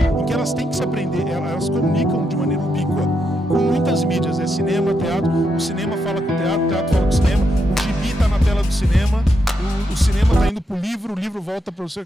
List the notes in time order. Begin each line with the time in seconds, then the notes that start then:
Already playing: E5
0.01 E1, kick
0.10 G2 D3 G3 B3 D4 G4
0.15 B3
0.33 D4 D5
0.76 F#3 F#4
1.18 G3 G4
1.61 G3 G4
1.82 E3 E4
2.03 F#3 F#4
2.46 G3 G4
2.89 F#3 F#4
3.50 E2 E3 G3 G4
3.55 B3
3.74 E3 E4
4.16 F#3 F#4
4.59 G3 G4
5.01 G3 G4
5.22 E3 E4
5.44 F#3 F#4
5.86 G3 G4
6.29 E3 E4
6.71 D4 D5
6.91 G1 D3 G3, kick, closed hi-hat, impact
6.95 B3
7.14 D2, closed hi-hat
7.21 G1, kick, cross-stick, closed hi-hat
7.28 closed hi-hat
7.35 closed hi-hat
7.56 closed hi-hat
7.78 clap, closed hi-hat
7.99 closed hi-hat
8.10 closed hi-hat
8.20 G1, kick, closed hi-hat
8.42 G1, kick, closed hi-hat
8.63 closed hi-hat
8.84 G1, open hi-hat
8.95 B1, kick
9.05 closed hi-hat
9.27 G1, kick, closed hi-hat
9.48 clap, closed hi-hat
9.69 closed hi-hat
9.80 closed hi-hat
9.91 closed hi-hat
10.01 G1, kick
10.12 closed hi-hat
10.22 G1, kick
10.31 E1 E3 G3, kick, closed hi-hat
10.36 B3